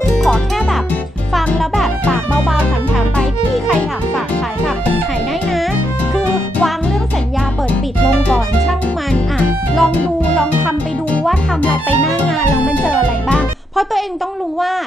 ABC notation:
X:1
M:4/4
L:1/8
Q:"Swing" 1/4=213
K:Gm
V:1 name="Violin"
z8 | z4 f g (3f e d | e d c A B D G B | A B _A =A B D F A |
(3B d f a f3 z2 | e c2 d e z3 | z8 | f d2 e f z3 |
z2 g2 f z3 | f2 e z4 z | z2 c' a b _d f b | a3 ^f =f A c e |]
V:2 name="Steel-string acoustic guitar"
B G2 ^F3 z2 | z8 | z8 | z8 |
z8 | z8 | z8 | z8 |
z8 | z8 | z8 | z8 |]
V:3 name="Steel-string acoustic guitar"
[D,F,B,DG] z [D,F,B,DG] z [D,A,C^FA] z [D,A,CFA] z | [D,F,B,DG] z [D,F,B,DG] z [D,F,B,DG] z [D,F,B,DG] z | [C,G,B,EG] z [C,G,B,EG] z [C,G,B,EG] z [C,G,B,EG] z | [D,F,B,DG] z [D,F,B,DG] z [D,F,B,DG] z [D,F,B,DG] z |
[D,F,B,DG] z [D,F,B,DG] z [D,F,B,DG] z [D,F,B,DG] z | [C,G,B,EG] z [C,G,B,EG] z [C,G,B,EG] z [C,G,B,EG] z | [C,G,B,EG] z [C,G,B,EG] z [C,G,B,EG] z [C,G,B,EG] z | [D,F,B,DG] z [D,F,B,DG] z [D,F,B,DG] z [D,F,B,DG] z |
[D,F,B,DG] z [D,F,B,DG] z [D,F,B,DG] z [D,F,B,DG] z | [E,B,_DGB] z [E,B,DGB] z [E,B,DGB] z [E,B,DGB] z | [E,B,_DGB] z [E,B,DGB] z [E,B,DGB] z [E,B,DGB] z | [D,A,C^FA] z [D,A,CFA] z [D,A,CFA] z [D,A,CFA] z |]
V:4 name="Upright bass" clef=bass
G,,,4 D,,4 | G,,,4 A,,,2 B,,,2 | C,,4 G,,,4 | G,,,4 D,,4 |
G,,,4 D,,4 | C,,4 G,,,4 | C,,4 G,,,4 | G,,,4 D,,4 |
G,,,4 C,,2 D,,2 | E,,4 B,,,4 | E,,4 B,,,4 | D,,4 B,,,2 A,,,2 |]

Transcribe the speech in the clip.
ขอแค่แบบฟังแล้วแบบปากเบาๆถามๆไป พี่ใครอยากฝากขายฝากผมขายได้นะคือวางเรื่องสัญญาเปิดปิดลงก่อนช่างมันอะลองดูลองทำไปดูว่าทำอะไรไปหน้างานแล้วมันเจออะไรบ้าง เพราะตัวเองต้องรู้ว่า